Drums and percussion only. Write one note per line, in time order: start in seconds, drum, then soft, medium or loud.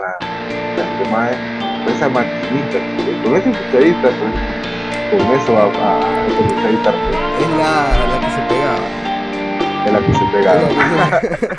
0.22 kick medium
0.22 closed hi-hat medium
0.50 closed hi-hat medium
0.77 snare medium
0.77 closed hi-hat medium
1.05 kick medium
1.05 snare soft
1.05 closed hi-hat medium
1.32 kick medium
1.32 closed hi-hat medium
1.60 kick medium
1.60 closed hi-hat medium
1.87 snare medium
1.87 closed hi-hat medium
2.15 closed hi-hat medium
2.43 kick medium
2.43 closed hi-hat medium
2.71 closed hi-hat medium
2.98 snare loud
2.98 closed hi-hat medium
3.26 kick medium
3.26 closed hi-hat medium
3.53 kick medium
3.53 closed hi-hat medium
3.81 kick medium
3.81 closed hi-hat medium
4.09 snare soft
4.36 mid tom medium
4.50 floor tom medium
4.63 kick loud
4.63 crash medium
4.91 closed hi-hat medium
5.19 snare loud
5.19 closed hi-hat medium
5.46 kick medium
5.46 snare soft
5.46 closed hi-hat medium
5.74 kick medium
5.74 closed hi-hat medium
6.02 kick medium
6.02 closed hi-hat medium
6.29 snare medium
6.29 closed hi-hat medium
6.56 open hi-hat medium
6.84 kick loud
6.84 closed hi-hat medium
7.12 closed hi-hat medium
7.39 snare loud
7.39 closed hi-hat medium
7.67 kick medium
7.67 closed hi-hat medium
7.94 kick medium
7.94 closed hi-hat medium
8.22 kick medium
8.22 closed hi-hat medium
8.49 snare loud
8.49 closed hi-hat medium
8.77 kick medium
8.77 open hi-hat medium
9.05 closed hi-hat medium
9.33 closed hi-hat medium
9.60 snare loud
9.60 closed hi-hat medium
9.87 kick medium
9.87 snare soft
9.87 closed hi-hat medium
10.15 kick medium
10.15 closed hi-hat medium
10.43 kick medium
10.43 closed hi-hat medium
10.70 snare loud
10.70 closed hi-hat medium
10.97 open hi-hat medium